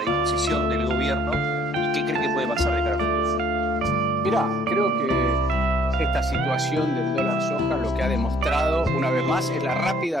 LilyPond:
<<
  \new Staff \with { instrumentName = "Pedal steel guitar" } { \time 6/8 \key d \minor \tempo 4. = 48 d''8 e''8 f''8 f''8 g''8 a''8 | f''8 d''8 f''8 d''4 d''8 | d''8 e''8 f''8 g''4 e''8~ | e''8 r8 e''8 c''4 c''8 | }
  \new Staff \with { instrumentName = "Steel-string acoustic guitar" } { \clef bass \time 6/8 \key d \minor << { f'8 a4. f'8 a8 | f'8 a2~ a8 | e'8 g4. e'8 g8 | e'8 g4. e'8 g8 | } \\ { d,4. d4. | d,4. g,8 a,8 bes,8 | c4. e4. | c4. e4. | } >> }
  \new Staff \with { instrumentName = "Upright bass" } { \clef bass \time 6/8 \key d \minor d,4. d4. | d,4. d4. | c,4. c4. | c,4. c4. | }
>>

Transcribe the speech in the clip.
disposición del gobierno y qué cree que puede pasar de cara al futuro. Mirá, creo que esta situación del dólar soja lo que ha demostrado una vez más es la rápida